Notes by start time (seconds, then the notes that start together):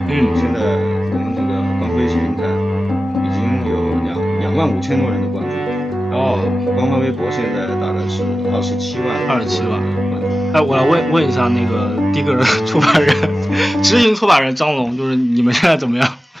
Already playing: G2
0.10 E2 A4
0.35 C4
0.60 G2 A4
1.12 C4
1.35 G2 C4
1.87 E2 A4
2.14 C4
2.37 G2 A4
2.89 C4
3.13 G2 C4
3.63 E2 A4
3.91 C4
4.15 G2 A4
4.67 C4
4.90 G2 B3
5.41 D3 F#4
5.66 B3
5.91 G2 F#4
6.42 B3
6.67 G2 B3
7.18 D3 F#4
7.43 B3
7.68 G2 F#4
8.19 B3
8.44 G2 B3
8.94 D3 F#4
9.20 B3
9.44 G2 F#4
9.96 B3
10.21 G2 B3
10.71 D3 F#4
10.97 B3
11.21 G2 F#4
11.72 B3
11.98 G2 D4
12.48 A2 A4
12.74 D4
12.99 G2 A4
13.49 D4
13.74 G2 D4